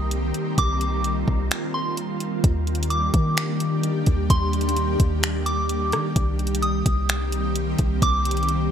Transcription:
Already playing: C2 D#3 G3 A#3 C4 G4 A#4 D#5 C6
0.11 closed hi-hat
0.34 closed hi-hat
0.58 C2 F4 D6, kick, closed hi-hat
0.81 closed hi-hat
1.04 closed hi-hat
1.28 C2, kick
1.51 finger snap, closed hi-hat
1.74 C6
1.97 closed hi-hat
2.20 closed hi-hat
2.44 D#2 D#3 G3 A#3 D4 G4, kick, closed hi-hat
2.67 closed hi-hat
2.75 closed hi-hat
2.83 closed hi-hat
2.90 D6, closed hi-hat
3.14 D#3, kick, closed hi-hat
3.37 finger snap, closed hi-hat
3.60 closed hi-hat
3.83 closed hi-hat
4.06 D#2, kick, closed hi-hat
4.30 D#2 C6, kick, closed hi-hat
4.53 closed hi-hat
4.61 closed hi-hat
4.69 closed hi-hat
4.76 closed hi-hat
5.00 D#2, kick, closed hi-hat
5.23 finger snap, closed hi-hat
5.46 D6, closed hi-hat
5.69 closed hi-hat
5.92 D#3, cross-stick, closed hi-hat
6.16 C2 D#3 G3 A#3 C4 G4, kick, closed hi-hat
6.39 closed hi-hat
6.47 closed hi-hat
6.55 closed hi-hat
6.62 D#6, closed hi-hat
6.86 C2, kick, closed hi-hat
7.09 finger snap, closed hi-hat
7.32 closed hi-hat
7.56 closed hi-hat
7.79 C2, kick, closed hi-hat
8.02 C2 D6, kick, closed hi-hat
8.25 closed hi-hat
8.31 closed hi-hat
8.37 closed hi-hat
8.43 closed hi-hat
8.49 closed hi-hat

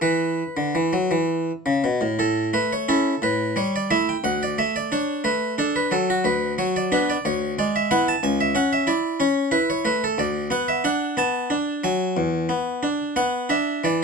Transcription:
0.01 E3 B4
0.57 D3
0.75 E3
0.93 F#3
1.11 E3
1.66 C#3
1.84 B2
2.01 A2
2.19 A2 A4
2.53 A3 B4
2.73 C#5
2.88 C#4 E4 A4
3.22 A2 B4
3.56 G3 C#5
3.76 D5
3.91 A3 E4 E5
4.09 G5
4.24 D2 F#5
4.43 D5
4.58 A3 E5
4.76 D5
4.92 D4 C#5
5.24 A3 B4
5.58 D4 A4
5.76 B4
5.91 F#3 A4
6.10 F#4
6.24 D2 B4
6.58 F#3 C#5
6.76 D5
6.92 B3 D4 B4
7.10 D5
7.25 D2 C#5
7.59 G#3 D5
7.76 E5
7.91 B3 E4 F#5
8.08 A5
8.23 C#2 G#5
8.41 E5
8.55 C#4 F#5
8.73 E5
8.87 E4 D5
9.20 C#4 C#5
9.51 E4 B4
9.70 C#5
9.85 A3 B4
10.04 A4
10.18 D2 D5
10.50 B3 F#5
10.68 E5
10.84 D4 F#5
11.17 B3 A5
11.50 D4
11.84 F#3 G#5
12.17 E2
12.49 B3
12.83 D4
13.16 B3 F#5
13.49 D4 E5
13.84 E3 D5

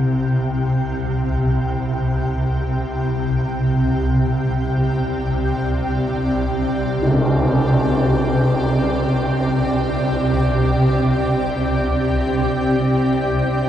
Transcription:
Already playing: C2 C3 C4 G4 C5 G5
3.58 D5
7.02 tam-tam

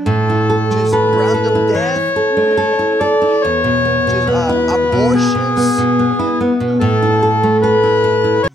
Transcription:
0.06 A2 A4
0.30 E4
0.50 A4
0.71 A3
0.92 A4 B4
1.13 E4
1.34 A4
1.55 E4
1.75 E3 C#5
1.96 E4
2.16 A4
2.37 A3
2.57 A4
2.79 E4
3.00 A4 D5
3.22 E4
3.42 E2 C#5
3.64 B2
3.85 B3
4.07 B2
4.27 B3 B4
4.49 E4
4.70 B3
4.92 B2
5.13 B3 G#4
5.35 B2
5.57 B3
5.78 B2
5.99 B3
6.19 E4
6.41 B3
6.60 B2
6.80 A2 A4
7.02 E4
7.23 A4
7.43 A3
7.62 A4 B4
7.83 E4
8.04 A4
8.24 E4
8.43 E3 C#5

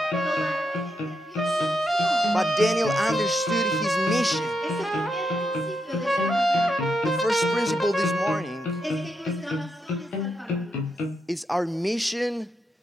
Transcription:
Already playing: D#5
0.12 F3 C#5
0.37 D#3
0.75 F3
0.99 D#3
1.35 F3 D#5
1.61 D#3
1.87 F5
1.99 F3
2.24 G#3
2.36 D#5
2.60 F3
2.85 C#3 C#5
3.09 D#3 C5
3.47 F3 C5
3.72 D#3
3.84 C#5
4.07 F3
4.31 D#3 A#4
4.69 F3
4.83 G#4
4.94 D#3
5.07 C5
5.30 F3
5.55 D#3
5.93 F3
6.05 C#5
6.18 G3 C#5
6.29 F5
6.54 F3
6.69 C#5
6.79 C#3 A#4
7.04 D#3 C5
7.18 C5
7.30 A#4
7.42 F3
7.67 D#3 A#4
7.80 C5
7.93 C#5
8.03 F3
8.27 D#3
8.66 F3
8.90 D#3
9.26 F3
9.51 D#3
9.89 F3
10.13 G3
10.50 F3
10.74 C#3
11.00 D#3

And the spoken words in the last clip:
Pero Daniel entendió su misión. But Daniel understood his mission. Ese primer principio de esta mañana The first principle this morning es que nuestra misión es salvar vidas. is our mission